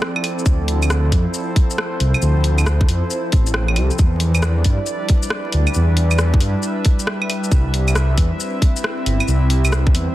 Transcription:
Already playing: F3 C4 E4 A4 D5
0.02 cross-stick
0.16 claves
0.24 open hi-hat, claves
0.39 shaker
0.46 D2 C5, kick, shaker
0.60 D2
0.68 open hi-hat
0.83 claves, shaker
0.90 cross-stick, shaker
1.12 F2, kick, open hi-hat
1.34 shaker
1.56 kick, open hi-hat
1.71 shaker
1.78 cross-stick
2.00 C2, open hi-hat
2.14 claves, shaker
2.22 D2, shaker
2.36 D2
2.44 open hi-hat
2.58 claves, shaker
2.67 cross-stick, shaker
2.81 kick
2.88 F2, open hi-hat
3.10 shaker
3.32 A1, kick, open hi-hat
3.46 shaker
3.54 cross-stick
3.68 claves
3.76 C2, open hi-hat, claves
3.91 shaker
3.98 E2 G3 D4 B4 D5, kick, shaker
4.14 E2
4.20 open hi-hat
4.35 claves, shaker
4.43 cross-stick, shaker
4.64 G2, kick, open hi-hat
4.86 shaker
5.08 kick, open hi-hat
5.23 shaker
5.30 cross-stick
5.52 D2, open hi-hat
5.67 claves, shaker
5.74 E2 E5, shaker
5.90 E2
5.97 open hi-hat
6.11 claves, shaker
6.19 cross-stick, shaker
6.34 kick
6.41 G2, open hi-hat
6.63 shaker
6.85 kick, open hi-hat
6.99 shaker
7.07 cross-stick
7.22 claves
7.30 open hi-hat, claves
7.44 shaker
7.52 C2 C4 E4, kick, shaker
7.66 C2
7.74 open hi-hat
7.88 claves, shaker
7.96 cross-stick, shaker
8.18 E2, kick, open hi-hat
8.40 shaker
8.62 kick, open hi-hat
8.76 shaker
8.84 cross-stick
9.06 G1, open hi-hat
9.20 claves, shaker
9.28 C2 C5, shaker
9.42 C2
9.50 open hi-hat
9.65 claves, shaker
9.72 cross-stick, shaker
9.87 kick
9.94 E2, open hi-hat

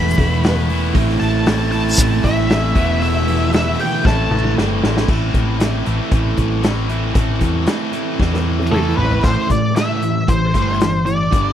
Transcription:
Already playing: E1 E2 B2 E3 A3 B3 E4 B5
0.17 E1 A3 B3 E4, kick, open hi-hat
0.43 E3 A3 B3 E4, snare, open hi-hat
0.69 A3 B3 E4, open hi-hat
0.95 A1 A2 E3 A3 C4 E4, kick, open hi-hat
1.09 snare
1.20 A1 A3 C4 E4 A5, open hi-hat
1.45 E3 A3 C4 E4, snare, open hi-hat
1.71 A2 E3 A3 C4 E4 A5, open hi-hat
1.97 A1 A2 E3 A3 C4 E4, kick, open hi-hat
2.23 A1 A3 C4 E4 E5, kick, open hi-hat
2.38 snare
2.49 A2 E3 A3 C4 E4, snare, open hi-hat
2.74 E1 E2 B2 E3 A3 B3 E4, kick, open hi-hat
3.00 E3 A3 B3 E4 E5, open hi-hat
3.26 A3 B3 E4, open hi-hat
3.52 E3 A3 B3 E4 E5, snare, open hi-hat
3.78 E3 A3 B3 E4 G5, open hi-hat
4.04 A1 A2 E3 A3 C4 E4 A5, kick, snare
4.30 A1 A3 C4 E4, mid tom
4.44 mid tom
4.57 G1 A2 E3 A3 C4 E4, snare
4.82 A1 A3 C4 E4, snare
4.97 snare
5.08 A1 A2 E3 A3 C4 E4, kick, crash
5.34 A1, kick, closed hi-hat
5.59 A2 E3 A3 C4 E4, snare, closed hi-hat
5.85 A1 A2 E3 A3 C4 E4, closed hi-hat
6.11 A1 A2 E3 A3 C4 E4, kick, closed hi-hat
6.37 A1, kick, closed hi-hat
6.62 A2 E3 A3 C4 E4, snare, closed hi-hat
6.89 A2 E3 A3 C4 E4, closed hi-hat
7.15 A1 A2 E3 A3 C4 E4, kick, closed hi-hat
7.41 E2, kick, closed hi-hat
7.66 A2 E3 A3 C4 E4, snare, closed hi-hat
7.92 A2 E3 A3 C4 E4, closed hi-hat
8.18 E2 A2 E3 A3 C4 E4, kick, snare
8.34 snare
8.59 high tom
8.71 A2 E3 A3 C4 E4 A4, mid tom
8.97 A1 A2 E3 A3 C4 E4 B4, floor tom
9.11 floor tom
9.23 A1 A2 E3 A3 C5, kick, closed hi-hat
9.49 A2 E3 D5, kick, closed hi-hat
9.75 A2 E3 A3 E5, snare, closed hi-hat
10.01 A2 E3, closed hi-hat
10.27 A1 A2 E3 C5, kick, closed hi-hat
10.53 G1 A2 E3 A3, kick, closed hi-hat
10.80 A2 E3, snare, closed hi-hat
11.06 A2 E3 D5, closed hi-hat
11.31 G1 G2 D3 G3, kick, closed hi-hat

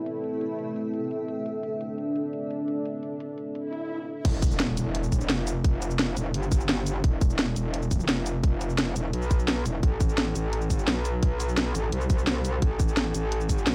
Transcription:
Already playing: A3 C4 E4 A4 B4 E5
0.06 closed hi-hat
0.24 closed hi-hat
0.41 closed hi-hat
0.59 closed hi-hat
0.76 closed hi-hat
0.94 closed hi-hat
1.11 closed hi-hat
1.28 closed hi-hat
1.46 D4, closed hi-hat
1.63 closed hi-hat
1.81 closed hi-hat
1.98 closed hi-hat
2.16 closed hi-hat
2.33 closed hi-hat
2.51 closed hi-hat
2.68 closed hi-hat
2.85 closed hi-hat
3.03 closed hi-hat
3.20 closed hi-hat
3.38 closed hi-hat
3.55 closed hi-hat, swell
3.73 closed hi-hat
4.25 E1, kick, closed hi-hat, crash, impact
4.42 kick, closed hi-hat, cabasa
4.51 cabasa
4.60 snare, closed hi-hat
4.77 E1, closed hi-hat, cabasa
4.95 closed hi-hat
5.03 cabasa
5.12 kick, closed hi-hat, cabasa
5.21 cabasa
5.30 F1, snare, closed hi-hat
5.47 closed hi-hat, cabasa
5.64 kick, closed hi-hat
5.82 closed hi-hat, cabasa
5.91 cabasa
5.99 snare, closed hi-hat
6.17 E1, closed hi-hat, cabasa
6.34 G1, closed hi-hat
6.43 cabasa
6.52 kick, closed hi-hat, cabasa
6.60 cabasa
6.69 snare, closed hi-hat
6.87 closed hi-hat, cabasa
7.04 E1, kick, closed hi-hat
7.21 kick, closed hi-hat, cabasa
7.30 cabasa
7.39 snare, closed hi-hat
7.56 E1, closed hi-hat, cabasa
7.74 closed hi-hat
7.82 cabasa
7.91 kick, closed hi-hat, cabasa
8.00 cabasa
8.09 F1, snare, closed hi-hat
8.26 closed hi-hat, cabasa
8.43 kick, closed hi-hat
8.61 closed hi-hat, cabasa
8.70 cabasa
8.78 snare, closed hi-hat
8.96 E1, closed hi-hat, cabasa
9.13 B1, closed hi-hat
9.22 cabasa
9.31 kick, closed hi-hat, cabasa
9.39 cabasa
9.48 snare, closed hi-hat
9.66 E1, closed hi-hat, cabasa
9.83 A1, kick, closed hi-hat
10.00 kick, closed hi-hat, cabasa
10.09 cabasa
10.18 snare, closed hi-hat
10.35 A1, closed hi-hat, cabasa
10.53 closed hi-hat
10.62 cabasa
10.70 kick, closed hi-hat, cabasa
10.79 cabasa
10.88 B1, snare, closed hi-hat
11.05 closed hi-hat, cabasa
11.23 kick, closed hi-hat
11.40 closed hi-hat, cabasa
11.49 cabasa
11.57 snare, closed hi-hat
11.75 A1, closed hi-hat, cabasa
11.92 C2, closed hi-hat
12.01 cabasa
12.10 kick, closed hi-hat, cabasa
12.19 cabasa
12.27 snare, closed hi-hat
12.45 closed hi-hat, cabasa
12.62 A1, kick, closed hi-hat
12.80 kick, closed hi-hat, cabasa
12.88 cabasa
12.97 snare, closed hi-hat
13.14 A1, closed hi-hat, cabasa
13.32 closed hi-hat
13.41 cabasa
13.49 kick, closed hi-hat, cabasa
13.58 cabasa
13.67 B1, snare, closed hi-hat

